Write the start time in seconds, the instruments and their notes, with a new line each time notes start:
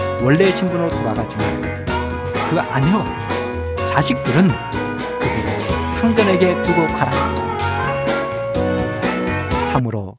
Already playing: fingered electric bass F#1, horn section C#3 A#3 F#4, reed electric piano G#3 A#3 C#4 F#4, clean electric guitar C#5
0.19 fingered electric bass C#2, horn section C#3 A#3 G#4, kick, closed hi-hat
0.32 snare
0.42 horn section C#3 A#3 G#4, reed electric piano G#3 A#3 C#4 F#4, clean electric guitar A#3 C#4 G#4, snare, closed hi-hat, tambourine
0.67 fingered electric bass A#1, horn section C#3 A#3 F#4, closed hi-hat
0.91 fingered electric bass G#1, horn section D#3 B3 G#4, reed electric piano G#3 B3 D#4 G#4, kick, closed hi-hat, tambourine
1.14 fingered electric bass B1, horn section D#3 B3 G#4, kick, closed hi-hat
1.28 snare
1.38 fingered electric bass C#2, reed electric piano G#3 B3 D#4 G#4, clean electric guitar B3 D#4 G#4, snare, closed hi-hat, tambourine
1.62 fingered electric bass F#1, clean electric guitar B3 D#4 G#4, kick, open hi-hat
1.75 closed hi-hat
1.86 fingered electric bass E1, horn section B2 G#3 F#4, reed electric piano G#3 B3 E4 F#4, clean electric guitar B4, kick, closed hi-hat, tambourine
2.10 horn section E3 B3 G#4, kick, closed hi-hat
2.22 fingered electric bass F#1, snare
2.33 fingered electric bass G#1, horn section E3 B3 G#4, reed electric piano G#3 B3 E4 G#4, clean electric guitar B3 F#4 G#4 A#4, snare, closed hi-hat, tambourine
2.47 closed hi-hat
2.59 horn section B2 G#3 F#4, snare, closed hi-hat
2.69 fingered electric bass A#1
2.80 fingered electric bass B1, horn section E3 B3 G#4, reed electric piano G#3 B3 E4 G#4, clean electric guitar A#4, kick, closed hi-hat, tambourine
3.06 horn section E3 B3 G#4, kick, closed hi-hat
3.17 fingered electric bass G#1, snare
3.28 fingered electric bass F#1, reed electric piano G#3 B3 E4 F#4, clean electric guitar B3 F#4 G#4 B4, snare, closed hi-hat, tambourine
3.53 fingered electric bass E1, closed hi-hat
3.66 closed hi-hat
3.76 fingered electric bass F#1, horn section C#3 A#3 F#4, reed electric piano G#3 A#3 C#4 F#4, clean electric guitar C#5, closed hi-hat, tambourine
4.01 fingered electric bass C#2, horn section C#3 A#3 G#4, kick, closed hi-hat
4.13 snare
4.24 horn section C#3 A#3 G#4, reed electric piano G#3 A#3 C#4 F#4, clean electric guitar A#3 C#4 G#4, snare, closed hi-hat, tambourine
4.38 closed hi-hat
4.49 fingered electric bass A#1, horn section C#3 A#3 F#4, clean electric guitar A#4, kick, closed hi-hat
4.72 fingered electric bass G#1, horn section D#3 B3 G#4, reed electric piano G#3 B3 D#4 G#4, clean electric guitar B4, kick, snare, tambourine
4.96 fingered electric bass B1, horn section D#3 B3 G#4, snare
5.20 fingered electric bass D#2, reed electric piano G#3 B3 D#4 G#4, clean electric guitar B3 D#4 G#4 A#4, vibraphone A#5, snare, tambourine
5.34 snare
5.45 fingered electric bass G#2, clean electric guitar B3 D#4 G#4, snare
5.58 vibraphone C#6, snare
5.63 clean electric guitar C#5
5.68 fingered electric bass E1, horn section E3 B3 G#4, reed electric piano G#3 B3 E4 G#4 B4, string section G#4 G#5, clean electric guitar B4, vibraphone B5, kick, crash, tambourine
5.92 kick, ride
6.05 fingered electric bass F#1, snare
6.16 reed electric piano G#3 B3 E4 G#4 B4, clean electric guitar B3 E4 G#4 C#5, vibraphone C#6, snare, ride, tambourine
6.40 fingered electric bass F#1, horn section C#3 A3 F#4, reed electric piano A3 C#4 F#4 A4 C5, string section F#4 F#5, ride
6.47 reed electric piano C#5
6.64 clean electric guitar A4, vibraphone A5, kick, ride, tambourine
6.88 kick, ride
7.01 fingered electric bass G#1, snare
7.11 fingered electric bass E1, reed electric piano A3 C#4 F#4 A4 C#5, clean electric guitar C#4 F#4 A4, snare, ride, tambourine
7.16 clean electric guitar A#4
7.35 fingered electric bass F#1, horn section C#3 A#3 F#4, reed electric piano A#3 C#4 E4 F#4 A#4, string section G#4 G#5, ride
7.59 fingered electric bass F#1, vibraphone A#5, ride, tambourine
7.64 clean electric guitar A#4
7.77 clean electric guitar C5, vibraphone C6
7.83 fingered electric bass C#2, vibraphone C#6, kick, ride
7.88 clean electric guitar C#5
8.06 reed electric piano A#3 C#4 E4 F#4 A#4, clean electric guitar C#4 E4 A#4, snare, ride, tambourine
8.19 ride
8.31 fingered electric bass A#1, snare, ride
8.54 fingered electric bass F#1, reed electric piano F#3 B3 D#4 F#4 B4, horn section F#3 D#4 A4, string section F#4 F#5, kick, ride, tambourine
8.78 fingered electric bass A1, kick, ride
8.91 snare
8.97 string section G#3 G#4
9.02 fingered electric bass B1, reed electric piano F#3 B3 D#4 F#4 B4, string section A3 A4, clean electric guitar D#4 F#4 B4, vibraphone A5, snare, ride, tambourine
9.08 clean electric guitar A4, string section B4
9.13 string section B3
9.20 string section C#4 C#5
9.27 fingered electric bass F#1, clean electric guitar D#4 F#4 B4, string section D#4 D#5, kick, ride
9.37 string section E4 E5, ride
9.44 string section F#4 F#5
9.49 fingered electric bass E1, horn section E3 B3 G#4, reed electric piano G#3 B3 E4 G#4 B4, string section G#4 G#5, kick, ride, tambourine
9.53 clean electric guitar B4, vibraphone B5
9.74 kick, ride